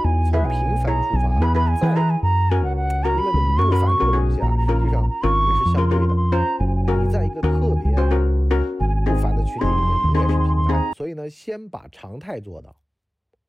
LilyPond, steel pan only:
\new Staff \with { instrumentName = "Steel pan" } { \time 4/4 \key fis \mixolydian \tempo 4 = 110 r8 <e' gis' b'>8 r8 <e' gis' cis''>8 r8 <e' gis' b'>16 <e' gis' b'>16 r16 <e' gis' b'>16 <e' gis' b'>8 | r8 <cis' fis' ais'>8 r8 <cis' fis' ais'>8 r8 <cis' fis' ais'>16 <cis' fis' ais'>16 r16 <cis' fis' ais'>16 <cis' fis' gis'>8 | \key bes \minor r8 <des' f' bes'>8 r8 <des' f' bes'>8 r8 <des' f' bes'>16 <des' f' bes'>8 r16 <des' f' c''>8 | r8 <des' ges' bes'>8 r8 <des' ges' bes'>8 r8 <des' ges' c''>16 <des' ges' bes'>8 r16 <des' ges' bes'>8 |
r8 <c' ees' aes'>8 r8 <c' ees' aes'>8 r8 <c' ees' aes'>16 <c' ees' aes'>8 r16 <c' ees' aes'>8 | }